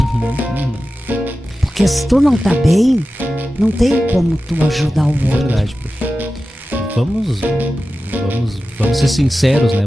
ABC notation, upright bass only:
X:1
M:4/4
L:1/8
Q:1/4=170
K:Bbm
V:1 name="Upright bass" clef=bass
B,,,4 B,,,2 B,,,2 | B,,,2 D,,2 F,,2 F,,2 | B,,,2 D,,2 F,,2 F,,2 | B,,,2 B,,,2 D,,2 D,,2 |
B,,,2 B,,,2 E,,2 E,,2 | B,,,2 D,,2 F,,2 F,,2 | B,,,2 D,,2 F,,2 F,,2 |]